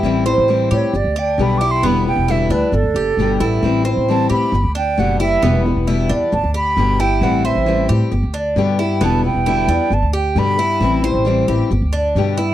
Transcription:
<<
  \new Staff \with { instrumentName = "Flute" } { \time 4/4 \key g \major \tempo 4 = 134 r4. cis''8 d''8 g''8 \tuplet 3/2 { b''8 d'''8 c'''8 } | b''8 g''8 e''8 b'8 a'2 | r4 a''8 b''4 g''8 fis''8 e''8~ | e''8 r4. a''8 b''4 g''8 |
fis''8 e''4 r2 r8 | a''8 g''4. a''8 g''8 b''4~ | b''8 r2. r8 | }
  \new Staff \with { instrumentName = "Cuban tres" } { \time 4/4 \key g \major e'8 c''4 g'4 d'4 e'8 | b4 e'8 d'4 g'4 e'8~ | e'8 c''4 g'4 d'4 e'8 | b4 e'8 d'4 g'4 e'8~ |
e'8 c''4 g'4 d'4 e'8 | b4 e'8 d'4 g'4 e'8~ | e'8 c''4 g'4 d'4 e'8 | }
  \new Staff \with { instrumentName = "Steel-string acoustic guitar" } { \time 4/4 \key g \major <e g c' e'>8 <g c' e'>8 <e g c' e'>8 <g c' e'>8 r4 <b, d g b g'>8 <g b g'>8 | <b, d g b e'>8 <g b e'>8 <b, d g b e'>8 <g b e'>8 r4 <b, d g b g'>8 <g b g'>8 | <e g c' e'>8 <g c' e'>8 <e g c' e'>8 <g c' e'>8 r4 <b, d g b g'>8 <g b g'>8 | <b, d g b e'>8 <g b e'>8 <b, d g b e'>8 <g b e'>8 r4 <b, d g b g'>8 <g b g'>8 |
<e g c' e'>8 <g c' e'>8 <e g c' e'>8 <g c' e'>8 r4 <b, d g b g'>8 <g b g'>8 | <b, d g b e'>8 <g b e'>8 <b, d g b e'>8 <g b e'>8 r4 <b, d g b g'>8 <g b g'>8 | <e g c' e'>8 <g c' e'>8 <e g c' e'>8 <g c' e'>8 r4 <b, d g b g'>8 <g b g'>8 | }
  \new Staff \with { instrumentName = "Upright bass" } { \clef bass \time 4/4 \key g \major a,,8. a,,8. a,16 r16 g,,16 d,8. b,,4 | e,,8. e,,8. d,16 r16 g,,16 d,16 fis,,8 g,,8 a,,8 | a,,8. a,,8. a,16 r16 g,,16 d,8. fis,,4 | e,,8. e,,8. e,16 r16 g,,16 d,8. g,,4 |
a,,8. a,,8. a,16 r16 g,,16 d,8. g,4 | e,,8. e,,8. e,16 r16 g,,16 d,8. g,4 | a,,8. a,,8. a,,16 r16 g,,16 d,8. g,4 | }
>>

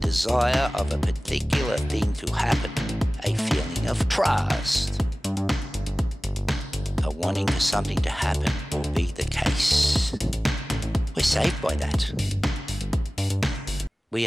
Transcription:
<<
  \new Staff \with { instrumentName = "Analog synth bass" } { \clef bass \time 4/4 \key d \mixolydian \tempo 4 = 121 r8 d,16 d,16 r8 d,16 d,16 r8 d,,16 d,,16 r8 d,16 d,16 | r8 a,,16 a,,16 r8 a,,16 a,,16 r8 a,,16 a,16 r8 a,,16 a,,16 | r8 g,,16 g,,16 r8 g,,16 g,,16 r8 g,16 g,16 r8 g,,16 g,,16 | r8 g,,16 g,,16 r8 g,,16 g,,16 r8 g,16 g,16 r8 g,,16 g,,16 |
r8 d,16 d,16 r8 d,16 d,16 r8 d,,16 d,,16 r8 d,16 d,16 | r8 a,,16 a,,16 r8 a,,16 a,,16 r8 d,,16 d,16 r8 d,16 d,16 | r8 g,,16 g,,16 r8 g,,16 g,,16 r8 g,16 g,16 r8 g,,16 g,,16 | }
  \new DrumStaff \with { instrumentName = "Drums" } \drummode { \time 4/4 <hh bd>16 hh16 hh16 hh16 <hh bd sn>16 hh16 hh16 hh16 <hh bd>16 hh16 hh16 hh16 <hh bd sn>16 hh16 hh16 hh16 | <hh bd>16 hh16 hh16 hh16 <hh bd sn>16 hh16 <hh sn>16 hh16 <hh bd>16 hh16 hh16 hh16 <hh bd sn>16 hh16 hh16 hh16 | <hh bd>16 hh16 hh16 hh16 <hh bd sn>16 hh16 hh16 hh16 <hh bd>16 hh16 hh16 hh16 <hh bd sn>16 hh16 hh16 hh16 | <hh bd>16 hh16 hh16 hh16 <hh bd sn>16 hh16 hh16 hh16 <hh bd>16 hh16 hh16 hh16 <hh bd sn>16 hh16 hh16 hh16 |
<hh bd>16 hh16 hh16 hh16 <hh bd sn>16 hh16 hh16 hh16 <hh bd>16 hh16 hh16 hh16 <hh bd sn>16 hh16 hh16 hh16 | <hh bd>16 hh16 hh16 hh16 <hh bd sn>16 hh16 <hh sn>16 hh16 <hh bd>16 hh16 hh16 hh16 <hh bd sn>16 hh16 hh16 hh16 | <hh bd>16 hh16 hho16 hh16 <hh bd sn>16 hh16 hho16 hh16 <hh bd>16 hh16 hho16 hh16 <hh bd sn>16 hh16 hho16 hh16 | }
>>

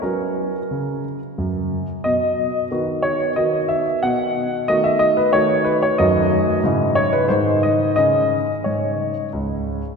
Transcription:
<<
  \new Staff \with { instrumentName = "Grand piano" } { \time 3/4 \key b \major \tempo 4 = 90 ais'2~ ais'8 r8 | dis''4. cis''8 dis''8 e''8 | fis''4 dis''16 e''16 dis''16 b'16 cis''8 b'16 cis''16 | \key cis \minor dis''4. cis''16 b'16 bis'8 dis''8 |
dis''4 cis''4 r4 | }
  \new Staff \with { instrumentName = "Grand piano" } { \clef bass \time 3/4 \key b \major <fis cis' fis'>4 cis4 fis,4 | b,4 <dis b fis'>4 <dis b fis'>4 | b,4 <dis a fis'>4 <dis a fis'>4 | \key cis \minor <fis, dis a fis'>4 <gis, cis gis e'>4 <gis, dis gis dis'>4 |
<cis gis cis'>4 gis,4 cis,4 | }
>>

